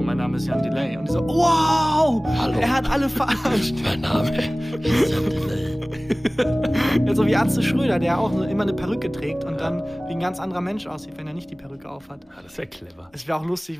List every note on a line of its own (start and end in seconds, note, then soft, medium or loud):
0.00 0.56 B1 soft
0.00 0.49 D#3 soft
0.00 0.49 F#3 soft
0.00 0.49 C#4 soft
0.00 0.50 G#4 soft
0.00 0.53 F#5 soft
0.52 2.23 E3 soft
0.52 2.24 G#3 soft
0.52 2.24 C#4 soft
0.52 2.24 G#4 soft
0.52 1.10 E5 medium
1.09 2.23 B1 soft
1.09 1.68 B4 medium
1.68 2.27 G#5 medium
2.25 3.43 B1 soft
2.25 4.13 F#5 medium
3.45 4.09 D#3 soft
3.45 4.09 A#3 soft
3.45 4.09 D#4 soft
3.45 4.09 F#4 soft
4.12 6.42 D#3 soft
4.12 6.42 A#3 soft
4.12 6.42 D#4 soft
4.12 6.43 G#4 soft
4.12 4.86 D#5 medium
4.85 6.42 B1 soft
4.85 5.67 A#4 soft
6.44 11.22 B1 soft
6.44 9.63 D#5 soft
6.68 11.46 F#2 soft
6.93 11.71 B2 soft
7.18 11.96 D#3 soft
7.45 12.23 F#3 soft
7.72 12.33 B3 soft
8.01 12.33 C#4 soft
8.32 12.34 D#4 soft
8.63 12.34 F#4 soft
8.95 12.34 B4 soft
9.29 12.35 C#5 soft
9.64 12.35 D#5 soft
10.00 12.35 F#5 soft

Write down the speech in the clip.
mein Name ist Jan Delay. Und die so, wow, Hallo. er hat alle verarscht. Mein Name ist Jan Delay. so wie Atze Schröder, der auch immer eine Perücke trägt und dann wie ein ganz anderer Mensch aussieht, wenn er nicht die Perücke aufhat. Ja, das wäre clever. Es wäre auch lustig,